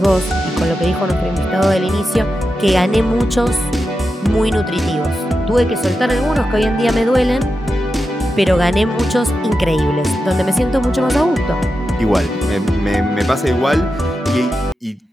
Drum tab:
CC |x-------|--------|--------|--------|
HH |xxxxxxxo|xxxxxxxo|xxxxxxxo|xxxoxxxo|
SD |--o---o-|--o---o-|--o---o-|--o---o-|
BD |o---o---|o--ooo--|o---o---|o--ooo--|

CC |--------|--------|--------|
HH |xxxxxxxo|xxxxxxxo|xxxxxxxo|
SD |--o---o-|--o---o-|--o---o-|
BD |o---o---|o--ooo--|o---o---|